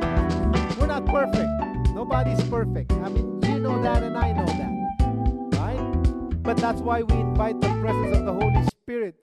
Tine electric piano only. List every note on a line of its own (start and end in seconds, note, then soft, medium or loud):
0.17 0.66 G3 loud
0.17 0.66 B3 medium
0.17 0.66 D4 medium
0.17 0.66 F#4 loud
0.81 1.41 G3 medium
0.81 1.41 B3 medium
0.81 1.41 D4 medium
0.81 1.41 F#4 medium
1.59 2.09 G3 medium
1.59 2.09 B3 medium
1.59 2.09 D4 medium
1.59 2.09 F#4 medium
2.26 2.75 G3 medium
2.26 2.75 B3 medium
2.26 2.75 D4 medium
2.26 2.75 F#4 medium
2.89 3.50 G3 medium
2.89 3.50 B3 medium
2.89 3.50 D4 medium
2.89 3.50 F#4 medium
3.68 4.18 G3 medium
3.68 4.18 B3 medium
3.68 4.18 D4 medium
3.68 4.19 F#4 medium
4.35 4.85 F#3 medium
4.35 4.85 G3 medium
4.35 4.85 B3 medium
4.35 4.85 D4 medium
4.99 5.60 B3 medium
4.99 5.60 C4 medium
4.99 5.60 E4 medium
4.99 5.60 G4 medium
5.78 6.28 B3 medium
5.78 6.28 C4 medium
5.78 6.28 E4 medium
5.78 6.28 F#4 medium
6.45 6.95 B3 medium
6.45 6.94 C4 medium
6.45 6.95 E4 medium
6.45 6.94 G4 medium
7.09 7.70 B3 medium
7.09 7.70 D4 medium
7.09 7.70 F#4 medium
7.09 7.70 G4 medium
7.88 8.38 B3 medium
7.88 8.38 D4 medium
7.88 8.38 F#4 medium
7.88 8.38 A4 medium
8.55 8.69 B3 medium
8.55 8.69 D4 medium
8.55 8.69 E4 medium
8.55 8.69 G4 medium